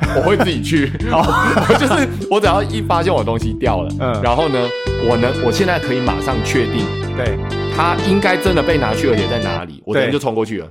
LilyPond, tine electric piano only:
\new Staff \with { instrumentName = "Tine electric piano" } { \time 5/8 \key g \mixolydian \tempo 4 = 125 d'8 e'8 d'4 e'8 | d'4 r8 f'8 g'8 | d'8 e'8 d'4 e'8 | d'4 r4. |
g'8 f'8 e'4 d'8 | d'4 e'4 f'8 | g'8 f'8 e'4 d'8 | d'4 e'4 f'8 | }